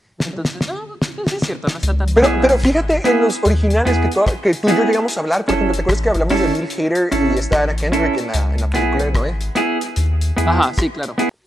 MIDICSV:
0, 0, Header, 1, 4, 480
1, 0, Start_track
1, 0, Key_signature, 4, "minor"
1, 0, Tempo, 814111
1, 1078, Time_signature, 4, 2, 24, 8
1, 6659, End_track
2, 0, Start_track
2, 0, Title_t, "Clean electric guitar"
2, 0, Program_c, 0, 27
2, 1311, Note_on_c, 0, 59, 72
2, 1316, Note_on_c, 0, 64, 85
2, 1321, Note_on_c, 0, 68, 93
2, 1439, Note_off_c, 0, 59, 0
2, 1442, Note_off_c, 0, 64, 0
2, 1444, Note_off_c, 0, 68, 0
2, 1794, Note_on_c, 0, 59, 87
2, 1800, Note_on_c, 0, 64, 91
2, 1806, Note_on_c, 0, 68, 94
2, 1920, Note_off_c, 0, 59, 0
2, 1923, Note_off_c, 0, 64, 0
2, 1926, Note_off_c, 0, 68, 0
2, 2272, Note_on_c, 0, 59, 74
2, 2278, Note_on_c, 0, 64, 84
2, 2283, Note_on_c, 0, 68, 91
2, 2399, Note_off_c, 0, 59, 0
2, 2402, Note_off_c, 0, 64, 0
2, 2405, Note_off_c, 0, 68, 0
2, 2754, Note_on_c, 0, 59, 88
2, 2758, Note_on_c, 0, 64, 92
2, 2765, Note_on_c, 0, 68, 90
2, 2879, Note_off_c, 0, 59, 0
2, 2882, Note_off_c, 0, 64, 0
2, 2885, Note_off_c, 0, 68, 0
2, 3230, Note_on_c, 0, 61, 76
2, 3238, Note_on_c, 0, 64, 79
2, 3239, Note_on_c, 0, 69, 79
2, 3358, Note_off_c, 0, 61, 0
2, 3362, Note_off_c, 0, 64, 0
2, 3362, Note_off_c, 0, 69, 0
2, 3717, Note_on_c, 0, 61, 101
2, 3720, Note_on_c, 0, 64, 108
2, 3728, Note_on_c, 0, 69, 93
2, 3841, Note_off_c, 0, 61, 0
2, 3842, Note_off_c, 0, 64, 0
2, 3846, Note_off_c, 0, 69, 0
2, 4195, Note_on_c, 0, 61, 78
2, 4199, Note_on_c, 0, 64, 80
2, 4204, Note_on_c, 0, 69, 75
2, 4320, Note_off_c, 0, 61, 0
2, 4322, Note_off_c, 0, 64, 0
2, 4324, Note_off_c, 0, 69, 0
2, 4670, Note_on_c, 0, 61, 86
2, 4675, Note_on_c, 0, 64, 93
2, 4679, Note_on_c, 0, 69, 94
2, 4797, Note_off_c, 0, 61, 0
2, 4799, Note_off_c, 0, 64, 0
2, 4802, Note_off_c, 0, 69, 0
2, 5152, Note_on_c, 0, 59, 85
2, 5161, Note_on_c, 0, 64, 91
2, 5163, Note_on_c, 0, 68, 101
2, 5278, Note_off_c, 0, 59, 0
2, 5283, Note_off_c, 0, 64, 0
2, 5284, Note_off_c, 0, 68, 0
2, 5632, Note_on_c, 0, 59, 87
2, 5638, Note_on_c, 0, 64, 97
2, 5644, Note_on_c, 0, 68, 115
2, 5758, Note_off_c, 0, 59, 0
2, 5761, Note_off_c, 0, 64, 0
2, 5764, Note_off_c, 0, 68, 0
2, 6111, Note_on_c, 0, 59, 80
2, 6117, Note_on_c, 0, 64, 74
2, 6120, Note_on_c, 0, 68, 84
2, 6238, Note_off_c, 0, 59, 0
2, 6241, Note_off_c, 0, 64, 0
2, 6242, Note_off_c, 0, 68, 0
2, 6591, Note_on_c, 0, 59, 88
2, 6596, Note_on_c, 0, 64, 74
2, 6601, Note_on_c, 0, 68, 93
2, 6659, Note_off_c, 0, 59, 0
2, 6659, Note_off_c, 0, 64, 0
2, 6659, Note_off_c, 0, 68, 0
2, 6659, End_track
3, 0, Start_track
3, 0, Title_t, "Sub bass"
3, 0, Program_c, 1, 38
3, 1079, Note_on_c, 1, 37, 105
3, 1321, Note_on_c, 1, 35, 83
3, 1330, Note_off_c, 1, 37, 0
3, 1557, Note_on_c, 1, 32, 98
3, 1566, Note_off_c, 1, 35, 0
3, 1763, Note_off_c, 1, 32, 0
3, 2038, Note_on_c, 1, 39, 93
3, 2244, Note_off_c, 1, 39, 0
3, 2278, Note_on_c, 1, 40, 85
3, 2403, Note_off_c, 1, 40, 0
3, 3240, Note_on_c, 1, 30, 95
3, 3445, Note_off_c, 1, 30, 0
3, 3473, Note_on_c, 1, 33, 97
3, 3600, Note_off_c, 1, 33, 0
3, 3625, Note_on_c, 1, 32, 96
3, 3704, Note_off_c, 1, 32, 0
3, 4200, Note_on_c, 1, 32, 82
3, 4405, Note_off_c, 1, 32, 0
3, 4435, Note_on_c, 1, 33, 93
3, 4768, Note_off_c, 1, 33, 0
3, 4919, Note_on_c, 1, 37, 104
3, 5157, Note_on_c, 1, 35, 85
3, 5166, Note_off_c, 1, 37, 0
3, 5394, Note_on_c, 1, 32, 91
3, 5403, Note_off_c, 1, 35, 0
3, 5601, Note_off_c, 1, 32, 0
3, 5877, Note_on_c, 1, 39, 92
3, 6083, Note_off_c, 1, 39, 0
3, 6120, Note_on_c, 1, 40, 82
3, 6244, Note_off_c, 1, 40, 0
3, 6659, End_track
4, 0, Start_track
4, 0, Title_t, "Drums"
4, 119, Note_on_c, 9, 38, 61
4, 178, Note_off_c, 9, 38, 0
4, 264, Note_on_c, 9, 38, 66
4, 323, Note_off_c, 9, 38, 0
4, 358, Note_on_c, 9, 38, 72
4, 417, Note_off_c, 9, 38, 0
4, 599, Note_on_c, 9, 38, 81
4, 658, Note_off_c, 9, 38, 0
4, 746, Note_on_c, 9, 38, 81
4, 805, Note_off_c, 9, 38, 0
4, 839, Note_on_c, 9, 38, 83
4, 898, Note_off_c, 9, 38, 0
4, 987, Note_on_c, 9, 38, 95
4, 1046, Note_off_c, 9, 38, 0
4, 1079, Note_on_c, 9, 42, 90
4, 1138, Note_off_c, 9, 42, 0
4, 1224, Note_on_c, 9, 42, 51
4, 1283, Note_off_c, 9, 42, 0
4, 1320, Note_on_c, 9, 42, 75
4, 1379, Note_off_c, 9, 42, 0
4, 1468, Note_on_c, 9, 42, 50
4, 1526, Note_off_c, 9, 42, 0
4, 1554, Note_on_c, 9, 36, 83
4, 1561, Note_on_c, 9, 37, 101
4, 1562, Note_on_c, 9, 42, 82
4, 1613, Note_off_c, 9, 36, 0
4, 1620, Note_off_c, 9, 37, 0
4, 1621, Note_off_c, 9, 42, 0
4, 1711, Note_on_c, 9, 42, 38
4, 1770, Note_off_c, 9, 42, 0
4, 1800, Note_on_c, 9, 42, 74
4, 1859, Note_off_c, 9, 42, 0
4, 1945, Note_on_c, 9, 42, 61
4, 2004, Note_off_c, 9, 42, 0
4, 2035, Note_on_c, 9, 42, 72
4, 2094, Note_off_c, 9, 42, 0
4, 2184, Note_on_c, 9, 42, 42
4, 2243, Note_off_c, 9, 42, 0
4, 2280, Note_on_c, 9, 42, 71
4, 2339, Note_off_c, 9, 42, 0
4, 2426, Note_on_c, 9, 42, 46
4, 2485, Note_off_c, 9, 42, 0
4, 2515, Note_on_c, 9, 36, 99
4, 2518, Note_on_c, 9, 42, 71
4, 2522, Note_on_c, 9, 37, 92
4, 2574, Note_off_c, 9, 36, 0
4, 2577, Note_off_c, 9, 42, 0
4, 2581, Note_off_c, 9, 37, 0
4, 2670, Note_on_c, 9, 42, 46
4, 2729, Note_off_c, 9, 42, 0
4, 2760, Note_on_c, 9, 42, 63
4, 2819, Note_off_c, 9, 42, 0
4, 2906, Note_on_c, 9, 42, 47
4, 2965, Note_off_c, 9, 42, 0
4, 2997, Note_on_c, 9, 42, 82
4, 3056, Note_off_c, 9, 42, 0
4, 3141, Note_on_c, 9, 42, 53
4, 3200, Note_off_c, 9, 42, 0
4, 3235, Note_on_c, 9, 42, 82
4, 3294, Note_off_c, 9, 42, 0
4, 3382, Note_on_c, 9, 42, 51
4, 3441, Note_off_c, 9, 42, 0
4, 3472, Note_on_c, 9, 36, 89
4, 3475, Note_on_c, 9, 37, 105
4, 3477, Note_on_c, 9, 42, 71
4, 3531, Note_off_c, 9, 36, 0
4, 3534, Note_off_c, 9, 37, 0
4, 3536, Note_off_c, 9, 42, 0
4, 3623, Note_on_c, 9, 42, 42
4, 3682, Note_off_c, 9, 42, 0
4, 3711, Note_on_c, 9, 46, 50
4, 3770, Note_off_c, 9, 46, 0
4, 3862, Note_on_c, 9, 42, 52
4, 3921, Note_off_c, 9, 42, 0
4, 3951, Note_on_c, 9, 42, 73
4, 4010, Note_off_c, 9, 42, 0
4, 4099, Note_on_c, 9, 42, 48
4, 4158, Note_off_c, 9, 42, 0
4, 4198, Note_on_c, 9, 42, 70
4, 4257, Note_off_c, 9, 42, 0
4, 4343, Note_on_c, 9, 42, 44
4, 4402, Note_off_c, 9, 42, 0
4, 4434, Note_on_c, 9, 36, 105
4, 4435, Note_on_c, 9, 42, 72
4, 4439, Note_on_c, 9, 37, 109
4, 4493, Note_off_c, 9, 36, 0
4, 4494, Note_off_c, 9, 42, 0
4, 4498, Note_off_c, 9, 37, 0
4, 4586, Note_on_c, 9, 42, 51
4, 4645, Note_off_c, 9, 42, 0
4, 4677, Note_on_c, 9, 42, 67
4, 4736, Note_off_c, 9, 42, 0
4, 4822, Note_on_c, 9, 42, 49
4, 4881, Note_off_c, 9, 42, 0
4, 4915, Note_on_c, 9, 42, 96
4, 4974, Note_off_c, 9, 42, 0
4, 5061, Note_on_c, 9, 42, 53
4, 5119, Note_off_c, 9, 42, 0
4, 5156, Note_on_c, 9, 42, 81
4, 5215, Note_off_c, 9, 42, 0
4, 5303, Note_on_c, 9, 42, 48
4, 5362, Note_off_c, 9, 42, 0
4, 5392, Note_on_c, 9, 36, 94
4, 5396, Note_on_c, 9, 37, 102
4, 5398, Note_on_c, 9, 42, 75
4, 5451, Note_off_c, 9, 36, 0
4, 5455, Note_off_c, 9, 37, 0
4, 5457, Note_off_c, 9, 42, 0
4, 5546, Note_on_c, 9, 42, 45
4, 5605, Note_off_c, 9, 42, 0
4, 5635, Note_on_c, 9, 42, 75
4, 5694, Note_off_c, 9, 42, 0
4, 5786, Note_on_c, 9, 42, 55
4, 5845, Note_off_c, 9, 42, 0
4, 5874, Note_on_c, 9, 42, 76
4, 5932, Note_off_c, 9, 42, 0
4, 6022, Note_on_c, 9, 42, 46
4, 6081, Note_off_c, 9, 42, 0
4, 6120, Note_on_c, 9, 42, 70
4, 6179, Note_off_c, 9, 42, 0
4, 6265, Note_on_c, 9, 42, 49
4, 6324, Note_off_c, 9, 42, 0
4, 6354, Note_on_c, 9, 36, 107
4, 6355, Note_on_c, 9, 42, 67
4, 6359, Note_on_c, 9, 37, 106
4, 6413, Note_off_c, 9, 36, 0
4, 6414, Note_off_c, 9, 42, 0
4, 6418, Note_off_c, 9, 37, 0
4, 6503, Note_on_c, 9, 42, 49
4, 6562, Note_off_c, 9, 42, 0
4, 6599, Note_on_c, 9, 42, 60
4, 6658, Note_off_c, 9, 42, 0
4, 6659, End_track
0, 0, End_of_file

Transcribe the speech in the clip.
Entonces, no, entonces es cierto, no está tan. Pero, pero fíjate en los originales que, tú- que tú y yo llegamos a hablar, por ejemplo, ¿te acuerdas que hablamos de Bill Hader y esta Anna Kendrick en la, en la película de Noé? Ajá, sí, claro.